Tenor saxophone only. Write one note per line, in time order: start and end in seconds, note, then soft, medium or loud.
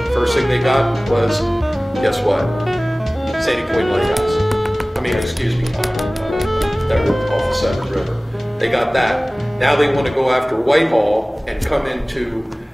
0.00 0.11 A#4 loud
0.09 0.32 B4 loud
0.30 0.46 A#4 loud
0.45 0.63 G#4 medium
0.64 0.79 F#4 medium
0.78 0.95 F4 loud
0.96 1.10 G#3 medium
1.09 1.28 B3 medium
1.28 1.42 D#4 loud
1.41 1.61 F4 loud
1.62 1.77 D#4 loud
1.75 1.95 C#4 medium
1.96 2.11 C4 medium
2.10 2.32 B3 medium
2.30 2.46 C#4 medium
2.45 2.64 D#4 medium
2.66 2.80 F#4 loud
2.78 2.97 E4 loud
3.00 3.17 A3 medium
3.15 3.32 C#4 loud
3.33 3.49 E4 loud
3.48 3.65 D#4 medium
3.69 3.82 E4 loud
3.80 4.00 F#4 loud
3.98 4.14 G#4 loud
4.12 5.10 A4 loud
5.79 5.96 F#4 medium
5.99 6.14 D#4 medium
6.13 6.31 E4 medium
6.32 6.47 F#4 loud
6.45 6.63 A4 loud
6.63 6.77 G#4 loud
6.76 6.96 A4 medium
6.96 7.12 A#4 loud
7.10 7.30 C5 medium
7.31 7.60 C5 loud
8.33 8.66 G#3 medium
8.65 8.96 A#3 medium
9.10 9.28 C4 medium
9.31 9.92 G#3 medium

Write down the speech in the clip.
First thing they got was, guess what? Sandy Point Lighthouse. I mean, excuse me, uh, uh, off the Severn River. They got that. Now they want to go after Whitehall and come into